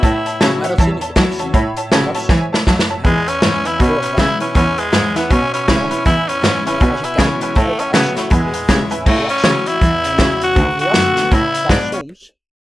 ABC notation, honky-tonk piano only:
X:1
M:4/4
L:1/8
Q:"Swing" 1/4=160
K:A
V:1 name="Honky-tonk piano"
[cea] [cea] [cea] [cef] [cea] [cea] [cea] [cea] | [ceb] [cea] [cea] [cea] [ceg] [cea] [cea] [cea] | [Beg] [Beg] [Beg] [Beg] [Beb] [Beb] [Beb] [Beg] | [Beg] [Beg] [Beg] [Beg] [Beg] [Beb] [Beg] [Beb] |
[Beg] [Beb] [Beg] [Beg] [Beg] [Beg] [Beg] [Beg] | [cea] [cea] [cea] [ceb] [Beg] [Beg] [Beg] [Beg] | z8 | z8 |]